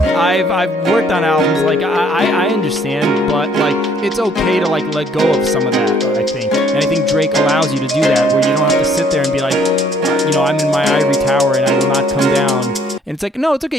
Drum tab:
HH |x---x--xx--xx---|x---x--xx--xx---|x---x--xx--xx---|xx--xx-xx--xx---|
SH |-xxxxxxxxxxxxxxx|xxxxxxxxxxxxxxxx|xxxxxxxxxxxxxxxx|xxxxxxxxxxxxxxxx|

HH |x---x--xx--xx---|x---x--xx--xx---|
SH |xxxxxxxxxxxxxxxx|xxxxxxxxxxxxxxxx|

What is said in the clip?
I've I've worked on albums. Like I, I understand, but like it's okay to like let go of some of that. I think, and I think Drake allows you to do that, where you don't have to sit there and be like. Uh, you know, I'm in my ivory tower and I will not come down. And it's like, no, it's okay.